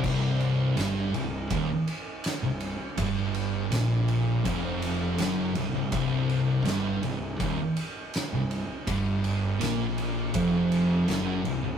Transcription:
<<
  \new Staff \with { instrumentName = "Distorted electric guitar" } { \clef bass \time 4/4 \key c \minor \tempo 4 = 82 c,4 g,8 c,8 ees,16 r4 c,8 r16 | g,4 bes,4 f,4 fis,8 c,16 c,16 | c,4 g,8 c,8 ees,16 r4 c,8 r16 | g,4 bes,4 f,4 fis,8 c,16 c,16 | }
  \new Staff \with { instrumentName = "Distorted electric guitar" } { \clef bass \time 4/4 \key c \minor c,4 g,8 c,8 ees,16 r4 c,8 r16 | g,4 bes,4 f,4 fis,8 c,16 c,16 | c,4 g,8 c,8 ees,16 r4 c,8 r16 | g,4 bes,4 f,4 fis,8 c,16 c,16 | }
  \new Staff \with { instrumentName = "Fingered electric bass" } { \clef bass \time 4/4 \key c \minor c,,4 g,,8 c,,8 ees,,16 r4 c,,8 r16 | g,,4 bes,,4 f,,4 fis,,8 c,,16 c,,16 | c,,4 g,,8 c,,8 ees,,16 r4 c,,8 r16 | g,,4 bes,,4 f,,4 fis,,8 c,,16 c,,16 | }
  \new DrumStaff \with { instrumentName = "Drums" } \drummode { \time 4/4 <cymc bd>8 cymr8 <cymr sn>8 cymr8 <bd cymr>8 cymr8 <cymr sn>8 cymr8 | <bd cymr>8 cymr8 <cymr sn>8 cymr8 <bd cymr>8 cymr8 <cymr sn>8 cymr8 | <bd cymr>8 cymr8 <cymr sn>8 cymr8 <bd cymr>8 cymr8 <cymr sn>8 cymr8 | <bd cymr>8 cymr8 <cymr sn>8 cymr8 <bd cymr>8 cymr8 <cymr sn>8 cymr8 | }
>>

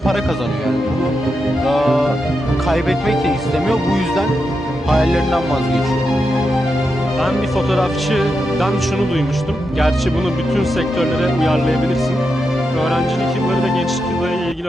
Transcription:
<<
  \new Staff \with { instrumentName = "Violin section" } { \time 12/8 \key aes \lydian \tempo 4. = 99 ees''4 d''8 c''4. ees''8. f''16 g''8 f''4 ees''8 | d''4 f''8 g''4 f''8 bes''2~ bes''8 r8 | aes''4 g''8 f''4 bes''8 aes''4 g''8 f''4 ees''8 | d''1~ d''4. r8 |
ees''4 d''8 c''4. ees''8. f''16 g''8 f''4 ees''8 | d''4 f''8 g''4 f''8 a''2~ a''8 r8 | }
  \new Staff \with { instrumentName = "Violin section" } { \time 12/8 \key aes \lydian << { aes'1. | bes'1. | c''4. c''4. c''4. c''4. | b'1~ b'4. r8 |
c''1.~ | c''1. | } \\ { ees'1. | f'1. | f'4. f'4. f'4. f'4. | g'1~ g'4. r8 |
g'1. | f'1. | } >> }
  \new Staff \with { instrumentName = "Viola section" } { \clef bass \time 12/8 \key aes \lydian << { c'1. | d'1. | c'4. c'4. c'4. c'4. | d'1~ d'4. r8 |
ees'1. | c'1. | } \\ { c8 aes8 ees8 c8 aes8 ees8 c8 aes8 r8 c8 aes8 ees8 | d8 f8 d8 d8 f8 d8 d8 f8 r8 d8 f8 d8 | aes4. aes4. aes4. aes4. | g1~ g4. r8 |
bes1.~ | bes4. a1~ a8 | } >> }
  \new Staff \with { instrumentName = "Cello section" } { \clef bass \time 12/8 \key aes \lydian c8 c8 c8 c8 c8 c8 c8 c8 r8 c8 c8 c8 | c8 c8 c8 c8 c8 c8 c8 c8 r8 c8 c8 c8 | c1.~ | c4. d4 c8 b,4. d8. ees16 f8 |
c1.~ | c1. | }
  \new Staff \with { instrumentName = "Double bass section" } { \clef bass \time 12/8 \key aes \lydian c,8 r1 r4. | c,8 r1 r4. | c,4 r1 r4 | r1. |
c,4 r1 r4 | r1. | }
>>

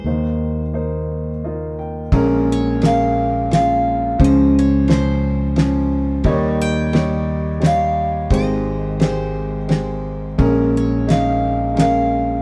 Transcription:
<<
  \new Staff \with { instrumentName = "Steel-string acoustic guitar" } { \time 3/4 \key bes \dorian \tempo 4 = 87 c''2~ c''8 r8 | r8 des''8 f''4 f''4 | ees''8 des''8 c''4. r8 | r8 g''4. f''4 |
ees''4 c''4. r8 | r8 des''8 f''4 f''4 | }
  \new Staff \with { instrumentName = "Upright piano" } { \time 3/4 \key bes \dorian << { r2 ees''8 g''8 | r2. | r2. | r2. |
r2. | r2. | } \\ { <bes ees' c''>4 <bes ees' c''>4 <bes ees' f'>4 | <aes des' bes'>4 <aes des' bes'>4 <aes des' f'>4 | <f des' c''>4 <f des' c''>4 <f des' c''>4 | <g ees' des''>4 <g ees' des''>4 <g ees' des''>4 |
<aes g' c''>4 <aes g' c''>4 <aes g' c''>4 | <aes des' bes'>4 <aes des' ees'>4 <aes des' bes'>4 | } >> }
  \new Staff \with { instrumentName = "Upright piano" } { \clef bass \time 3/4 \key bes \dorian <ees, ees>2. | <bes,, bes,>2. | <des, des>2. | <ees, ees>2. |
<aes,, aes,>2. | <bes,, bes,>2. | }
  \new Staff \with { instrumentName = "Fingered electric bass" } { \clef bass \time 3/4 \key bes \dorian ees,2. | bes,,2. | des,2. | ees,2. |
aes,,2. | bes,,2. | }
  \new DrumStaff \with { instrumentName = "Drums" } \drummode { \time 3/4 r4 r4 r4 | <bd cymr>4 <cymr sn>4 <cymr sn>4 | <bd cymr>4 <cymr sn>4 <cymr sn>4 | <bd cymr>4 <cymr sn>4 <cymr sn>4 |
<bd cymr>4 <cymr sn>4 <cymr sn>4 | <bd cymr>4 <cymr sn>4 <cymr sn>4 | }
>>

